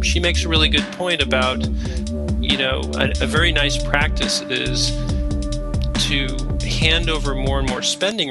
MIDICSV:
0, 0, Header, 1, 4, 480
1, 0, Start_track
1, 0, Tempo, 431655
1, 1821, Time_signature, 4, 2, 24, 8
1, 9024, End_track
2, 0, Start_track
2, 0, Title_t, "Ambient pad"
2, 0, Program_c, 0, 92
2, 0, Note_on_c, 0, 62, 77
2, 0, Note_on_c, 0, 74, 75
2, 9024, Note_off_c, 0, 62, 0
2, 9024, Note_off_c, 0, 74, 0
2, 9024, End_track
3, 0, Start_track
3, 0, Title_t, "Wobble bass"
3, 0, Program_c, 1, 39
3, 0, Note_on_c, 1, 38, 101
3, 844, Note_off_c, 1, 38, 0
3, 1341, Note_on_c, 1, 38, 94
3, 2763, Note_off_c, 1, 38, 0
3, 3019, Note_on_c, 1, 38, 99
3, 3722, Note_off_c, 1, 38, 0
3, 3740, Note_on_c, 1, 28, 102
3, 4683, Note_off_c, 1, 28, 0
3, 5180, Note_on_c, 1, 28, 100
3, 6603, Note_off_c, 1, 28, 0
3, 6622, Note_on_c, 1, 28, 99
3, 7564, Note_off_c, 1, 28, 0
3, 7582, Note_on_c, 1, 28, 103
3, 8524, Note_off_c, 1, 28, 0
3, 9024, End_track
4, 0, Start_track
4, 0, Title_t, "Drums"
4, 142, Note_on_c, 9, 42, 52
4, 253, Note_off_c, 9, 42, 0
4, 270, Note_on_c, 9, 42, 50
4, 381, Note_off_c, 9, 42, 0
4, 383, Note_on_c, 9, 42, 76
4, 494, Note_off_c, 9, 42, 0
4, 621, Note_on_c, 9, 36, 107
4, 623, Note_on_c, 9, 42, 53
4, 732, Note_off_c, 9, 36, 0
4, 734, Note_off_c, 9, 42, 0
4, 862, Note_on_c, 9, 38, 127
4, 862, Note_on_c, 9, 42, 81
4, 973, Note_off_c, 9, 38, 0
4, 973, Note_off_c, 9, 42, 0
4, 1228, Note_on_c, 9, 42, 50
4, 1340, Note_off_c, 9, 42, 0
4, 1342, Note_on_c, 9, 42, 76
4, 1453, Note_off_c, 9, 42, 0
4, 1580, Note_on_c, 9, 46, 86
4, 1691, Note_off_c, 9, 46, 0
4, 1820, Note_on_c, 9, 36, 124
4, 1820, Note_on_c, 9, 42, 75
4, 1931, Note_off_c, 9, 36, 0
4, 1932, Note_off_c, 9, 42, 0
4, 2060, Note_on_c, 9, 36, 66
4, 2061, Note_on_c, 9, 42, 50
4, 2171, Note_off_c, 9, 36, 0
4, 2172, Note_off_c, 9, 42, 0
4, 2188, Note_on_c, 9, 42, 50
4, 2299, Note_off_c, 9, 42, 0
4, 2299, Note_on_c, 9, 42, 80
4, 2410, Note_off_c, 9, 42, 0
4, 2540, Note_on_c, 9, 36, 104
4, 2540, Note_on_c, 9, 42, 49
4, 2651, Note_off_c, 9, 36, 0
4, 2651, Note_off_c, 9, 42, 0
4, 2778, Note_on_c, 9, 38, 127
4, 2778, Note_on_c, 9, 42, 76
4, 2889, Note_off_c, 9, 38, 0
4, 2889, Note_off_c, 9, 42, 0
4, 3147, Note_on_c, 9, 42, 48
4, 3258, Note_off_c, 9, 42, 0
4, 3260, Note_on_c, 9, 42, 72
4, 3371, Note_off_c, 9, 42, 0
4, 3388, Note_on_c, 9, 36, 64
4, 3499, Note_off_c, 9, 36, 0
4, 3500, Note_on_c, 9, 46, 94
4, 3611, Note_off_c, 9, 46, 0
4, 3741, Note_on_c, 9, 36, 120
4, 3742, Note_on_c, 9, 42, 74
4, 3852, Note_off_c, 9, 36, 0
4, 3853, Note_off_c, 9, 42, 0
4, 3983, Note_on_c, 9, 42, 51
4, 4094, Note_off_c, 9, 42, 0
4, 4109, Note_on_c, 9, 42, 49
4, 4220, Note_off_c, 9, 42, 0
4, 4222, Note_on_c, 9, 42, 76
4, 4333, Note_off_c, 9, 42, 0
4, 4462, Note_on_c, 9, 36, 107
4, 4464, Note_on_c, 9, 42, 49
4, 4573, Note_off_c, 9, 36, 0
4, 4575, Note_off_c, 9, 42, 0
4, 4702, Note_on_c, 9, 38, 123
4, 4702, Note_on_c, 9, 39, 84
4, 4702, Note_on_c, 9, 42, 79
4, 4813, Note_off_c, 9, 38, 0
4, 4813, Note_off_c, 9, 39, 0
4, 4813, Note_off_c, 9, 42, 0
4, 5069, Note_on_c, 9, 42, 50
4, 5181, Note_off_c, 9, 42, 0
4, 5183, Note_on_c, 9, 42, 77
4, 5294, Note_off_c, 9, 42, 0
4, 5423, Note_on_c, 9, 46, 95
4, 5534, Note_off_c, 9, 46, 0
4, 5662, Note_on_c, 9, 36, 115
4, 5662, Note_on_c, 9, 42, 77
4, 5773, Note_off_c, 9, 36, 0
4, 5773, Note_off_c, 9, 42, 0
4, 5902, Note_on_c, 9, 36, 60
4, 5904, Note_on_c, 9, 42, 55
4, 6013, Note_off_c, 9, 36, 0
4, 6015, Note_off_c, 9, 42, 0
4, 6031, Note_on_c, 9, 42, 53
4, 6142, Note_off_c, 9, 42, 0
4, 6142, Note_on_c, 9, 42, 79
4, 6254, Note_off_c, 9, 42, 0
4, 6381, Note_on_c, 9, 36, 101
4, 6383, Note_on_c, 9, 42, 54
4, 6493, Note_off_c, 9, 36, 0
4, 6495, Note_off_c, 9, 42, 0
4, 6622, Note_on_c, 9, 38, 116
4, 6622, Note_on_c, 9, 39, 83
4, 6622, Note_on_c, 9, 42, 79
4, 6733, Note_off_c, 9, 38, 0
4, 6733, Note_off_c, 9, 39, 0
4, 6733, Note_off_c, 9, 42, 0
4, 6989, Note_on_c, 9, 42, 49
4, 7101, Note_off_c, 9, 42, 0
4, 7102, Note_on_c, 9, 42, 85
4, 7213, Note_off_c, 9, 42, 0
4, 7229, Note_on_c, 9, 36, 57
4, 7340, Note_off_c, 9, 36, 0
4, 7342, Note_on_c, 9, 46, 93
4, 7454, Note_off_c, 9, 46, 0
4, 7581, Note_on_c, 9, 36, 112
4, 7583, Note_on_c, 9, 42, 85
4, 7693, Note_off_c, 9, 36, 0
4, 7694, Note_off_c, 9, 42, 0
4, 7822, Note_on_c, 9, 42, 56
4, 7933, Note_off_c, 9, 42, 0
4, 7949, Note_on_c, 9, 42, 53
4, 8060, Note_off_c, 9, 42, 0
4, 8062, Note_on_c, 9, 42, 83
4, 8174, Note_off_c, 9, 42, 0
4, 8301, Note_on_c, 9, 36, 99
4, 8303, Note_on_c, 9, 42, 53
4, 8412, Note_off_c, 9, 36, 0
4, 8414, Note_off_c, 9, 42, 0
4, 8542, Note_on_c, 9, 38, 111
4, 8542, Note_on_c, 9, 39, 91
4, 8542, Note_on_c, 9, 42, 85
4, 8653, Note_off_c, 9, 38, 0
4, 8653, Note_off_c, 9, 39, 0
4, 8653, Note_off_c, 9, 42, 0
4, 8909, Note_on_c, 9, 42, 53
4, 9020, Note_off_c, 9, 42, 0
4, 9024, End_track
0, 0, End_of_file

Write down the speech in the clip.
she makes a really good point about, you know, a, a very nice practice is to hand over more and more spending